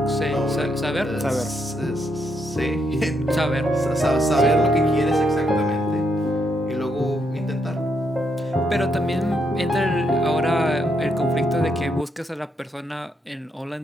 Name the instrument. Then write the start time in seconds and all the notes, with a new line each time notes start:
grand piano
Already playing: C#2 G#4 F5
0.00 G#2
0.32 C#3 C#5
0.37 F4
1.10 G#2
1.83 F3
2.56 D#2
2.93 C3
3.28 D#3 D#4 C5
3.64 F4 C#5
4.00 D#2 G4 D#5
4.38 A#2 G#4 F5
4.75 D#3
5.11 A#4 G5
5.48 G#2 C5 G#5
5.87 D#3
6.25 C4
6.99 C3
7.37 G3
7.76 E4 E5
8.16 C5
8.53 F2 G#4 F5
8.74 C3
8.94 F3
9.13 C4
9.32 F3 G5
9.51 G#3
9.70 C3 G#5
9.90 F3
10.09 C3 G#4 F5
10.29 G5
10.48 F3
10.67 C4
10.84 F3 E5
11.04 G#3
11.20 C3 G#4 F5
11.41 F3
11.60 F2
11.78 C#3
11.96 F3